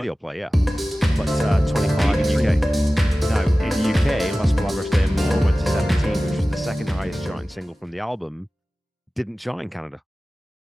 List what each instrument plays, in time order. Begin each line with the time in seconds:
0.53 analog synth bass D2, marimba D4, kick, tambourine
0.67 cross-stick, closed hi-hat, tambourine
0.78 marimba G4, open hi-hat, tambourine
0.91 marimba G4, closed hi-hat, tambourine
1.02 analog synth bass D2, kick, cross-stick, clap, tambourine
1.16 closed hi-hat, tambourine
1.27 synth stab D4 F4 A4 C5 E5, marimba A4, open hi-hat, tambourine
1.40 marimba A3, cross-stick, closed hi-hat, tambourine
1.51 synth stab D4 F4 A4 C5 E5, marimba A4, kick, tambourine
1.65 tambourine
1.76 synth stab D4 F4 A4 C5 E5, marimba G4, cross-stick, mid tom, open hi-hat, tambourine
1.89 synth stab D4 F4 A4 C5 E5, closed hi-hat, mid tom, tambourine
2.00 analog synth bass D2, marimba F4, kick, clap, tambourine
2.14 marimba C5, cross-stick, closed hi-hat, tambourine
2.24 marimba A4, open hi-hat, tambourine
2.38 closed hi-hat, tambourine
2.49 marimba D4, kick, tambourine
2.62 marimba D5, cross-stick, closed hi-hat, tambourine
2.73 marimba A3, open hi-hat, tambourine
2.86 closed hi-hat, tambourine
2.97 analog synth bass D2, kick, cross-stick, clap, tambourine
3.11 marimba A4, closed hi-hat, tambourine
3.21 synth stab D4 F4 A4 C5 E5, marimba A4, mid tom, open hi-hat, tambourine
3.35 marimba A4, cross-stick, closed hi-hat, tambourine
3.46 analog synth bass C2, marimba F4, kick, tambourine
3.60 marimba C4, synth stab D4 F4 A4 C5 E5, tambourine
3.71 marimba A3, cross-stick, clap, open hi-hat, tambourine
3.84 synth stab D4 F4 A4 C5 E5, closed hi-hat, tambourine
3.95 marimba F4, kick, clap, tambourine
4.09 marimba A4, cross-stick, closed hi-hat, tambourine
4.20 synth stab D4 F4 A4 C5 E5, open hi-hat, tambourine
4.33 closed hi-hat, mid tom, tambourine
4.43 analog synth bass D2, ambient pad C3 F3 D4 F4, marimba D4, kick, tambourine, muted conga
4.57 cross-stick, closed hi-hat, tambourine, high conga
4.68 marimba G4, open hi-hat, tambourine, muted conga
4.82 marimba G4, closed hi-hat, tambourine
4.92 analog synth bass D2, kick, cross-stick, clap, tambourine, muted conga
5.06 closed hi-hat, tambourine, high conga
5.17 synth stab D4 F4 A#4 C5 F5, marimba A4, open hi-hat, tambourine, muted conga, low conga
5.30 marimba A3, cross-stick, closed hi-hat, tambourine, high conga
5.42 synth stab D4 F4 A#4 C5 F5, marimba A4, kick, tambourine
5.55 tambourine, muted conga
5.66 synth stab D4 F4 A#4 C5 F5, marimba G4, cross-stick, mid tom, open hi-hat, tambourine, high conga
5.79 synth stab D4 F4 A#4 C5 F5, closed hi-hat, mid tom, tambourine, muted conga
5.90 analog synth bass D2, marimba F4, kick, clap, tambourine, low conga
6.04 marimba C5, cross-stick, closed hi-hat, tambourine, muted conga
6.14 marimba A4, open hi-hat, tambourine, high conga
6.28 closed hi-hat, tambourine, high conga
6.39 marimba D4, kick, tambourine, muted conga
6.52 marimba D5, cross-stick, closed hi-hat, tambourine, high conga
6.63 marimba A3, open hi-hat, tambourine, muted conga
6.77 closed hi-hat, tambourine
6.88 analog synth bass D2, kick, cross-stick, clap, tambourine, muted conga
7.01 marimba A4, closed hi-hat, tambourine, high conga
7.12 synth stab D4 F4 A#4 C5 F5, marimba A4, mid tom, open hi-hat, tambourine, muted conga, low conga
7.25 marimba A4, cross-stick, closed hi-hat, tambourine, high conga
7.37 analog synth bass C2, marimba F4, kick, tambourine
7.50 marimba C4, synth stab D4 F4 A#4 C5 F5, tambourine, muted conga
7.61 marimba F4, cross-stick, clap, open hi-hat, tambourine, high conga
7.74 closed hi-hat, tambourine, muted conga, high conga, low conga
7.85 marimba D4, kick, clap, tambourine
7.99 marimba G4, cross-stick, closed hi-hat, tambourine, muted conga
8.10 synth stab D4 F4 A#4 C5 F5, marimba G4, open hi-hat, tambourine, high conga
8.23 marimba D4, closed hi-hat, mid tom, tambourine